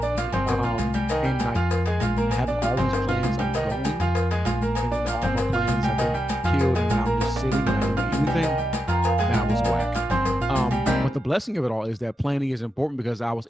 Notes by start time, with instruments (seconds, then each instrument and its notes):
Already playing: fingered electric bass A#1
0.02 grand piano D4 D5 D6, high conga, maracas
0.17 grand piano F4 F5 F6, cowbell, high conga, low timbale, low agogo, maracas
0.32 fingered electric bass G1, grand piano C4 C5 C6, cowbell, high conga, low conga, low agogo, maracas
0.47 cowbell, high conga, low conga, maracas
0.62 fingered electric bass A#1, grand piano F4 F5 F6, high conga, maracas
0.78 fingered electric bass C2, cowbell, high conga, low timbale, low agogo, maracas
0.93 grand piano G3 G4 G5, high conga, low agogo, maracas
1.09 grand piano D#3 D#4 D#5, cowbell, high conga, low agogo, maracas
1.24 grand piano G3 G4 G5, high conga, maracas
1.39 cowbell, high conga, low timbale, low agogo, maracas
1.55 fingered electric bass F2, grand piano F4 F5 F6, cowbell, high conga, low agogo, maracas
1.71 cowbell, high conga, maracas
1.86 grand piano G#3 G#4 G#5, cowbell, high conga, low agogo, maracas
2.00 fingered electric bass A#1, grand piano F4 F5 F6, cowbell, high conga, low timbale, low agogo, maracas
2.17 grand piano A#3 A#4 A#5, high conga, maracas
2.31 cowbell, high conga, low agogo, maracas
2.47 grand piano D4 D5 D6, high conga, maracas
2.62 grand piano F4 F5 F6, cowbell, high bongo, high conga, low timbale, low agogo, maracas
2.77 fingered electric bass G1, grand piano C4 C5 C6, cowbell, high bongo, high conga, low conga, low agogo, maracas
2.93 cowbell, low bongo, high conga, maracas
3.08 grand piano F4 F5 F6, low bongo, high conga, maracas
3.23 fingered electric bass C2, cowbell, low bongo, high conga, low timbale, low agogo, maracas
3.39 grand piano G3 G4 G5, low bongo, high conga, low agogo, maracas
3.54 grand piano D#3 D#4 D#5, cowbell, high conga, low agogo, maracas
3.69 grand piano G3 G4 G5, high conga, maracas
3.84 cowbell, high conga, low timbale, low agogo, maracas
4.00 fingered electric bass F2, grand piano F4 F5 F6, cowbell, high conga, low agogo, maracas
4.15 cowbell, high conga, maracas
4.31 grand piano G#3 G#4 G#5, cowbell, high conga, low agogo, maracas
4.45 fingered electric bass A#1, grand piano F4 F5 F6, cowbell, high conga, low timbale, low agogo, maracas
4.61 grand piano A#3 A#4 A#5, high conga, maracas
4.75 cowbell, low agogo, maracas
4.91 grand piano D4 D5 D6, high conga, maracas
5.06 grand piano F4 F5 F6, cowbell, high conga, low timbale, low agogo, maracas
5.22 fingered electric bass G1, grand piano C4 C5 C6, cowbell, high conga, low conga, low agogo, maracas
5.37 cowbell, high conga, maracas
5.53 grand piano F4 F5 F6, high conga, maracas
5.67 fingered electric bass C2, cowbell, high conga, low timbale, low agogo, maracas
5.83 grand piano G3 G4 G5, high conga, low agogo, maracas
5.98 grand piano D#3 D#4 D#5, cowbell, high conga, low agogo, maracas
6.14 grand piano G3 G4 G5, high conga, maracas
6.29 cowbell, high conga, low timbale, low agogo, maracas
6.44 fingered electric bass F2, grand piano F4 F5 F6, cowbell, high conga, low agogo, maracas
6.59 cowbell, high conga, maracas
6.75 grand piano G#3 G#4 G#5, cowbell, high conga, low agogo, maracas
6.89 fingered electric bass A#1, grand piano F4 F5 F6, cowbell, high conga, low timbale, low agogo, maracas
7.06 grand piano A#3 A#4 A#5, high conga, maracas
7.21 cowbell, high conga, high timbale, low agogo, maracas
7.36 grand piano D4 D5 D6, high conga, high timbale, maracas
7.51 grand piano F4 F5 F6, cowbell, high bongo, high conga, low timbale, low agogo, maracas
7.66 fingered electric bass G1, grand piano C4 C5 C6, cowbell, high bongo, high conga, low conga, low timbale, low agogo, maracas
7.82 cowbell, high bongo, low timbale, maracas
7.97 fingered electric bass A#1, grand piano F4 F5 F6, low bongo, high conga, low timbale, maracas
8.12 fingered electric bass C2, cowbell, low bongo, high conga, low timbale, low agogo, maracas
8.27 grand piano G3 G4 G5, low bongo, high conga, low timbale, low agogo, maracas
8.42 grand piano D#3 D#4 D#5, vibraphone D#5 G5, cowbell, low agogo, maracas
8.58 grand piano G3 G4 G5, high conga, maracas
8.73 cowbell, high conga, low timbale, low agogo, maracas
8.88 fingered electric bass F2, grand piano F4 F5 F6, vibraphone G5 A#5, cowbell, high conga, low agogo, maracas
9.02 vibraphone F5 G#5, cowbell, high conga, maracas
9.18 grand piano G#3 G#4 G#5, vibraphone D#5 G5, cowbell, high conga, low agogo, maracas
9.34 fingered electric bass A#1, grand piano F4 F5 F6, cowbell, high conga, low timbale, low agogo, maracas
9.49 grand piano A#3 A#4 A#5, vibraphone D5 F5, high conga, maracas
9.65 cowbell, high conga, low agogo, maracas
9.79 grand piano D4 D5 D6, high conga, maracas
9.95 grand piano F4 F5 F6, cowbell, high conga, low timbale, low agogo, maracas
10.09 fingered electric bass G1, grand piano C4 C5 C6, cowbell, high conga, low conga, low agogo, maracas
10.25 cowbell, high conga, low conga, maracas
10.40 fingered electric bass A#1, grand piano F4 F5 F6, high conga, maracas
10.55 fingered electric bass C2, cowbell, high conga, low timbale, low agogo, maracas
10.71 grand piano G3 G4 G5, high conga, low agogo, maracas
10.86 fingered electric bass C2, grand piano C3 G3 A#3 C4 D#4 G4, vibraphone C5, low bongo, low conga, low timbale, maracas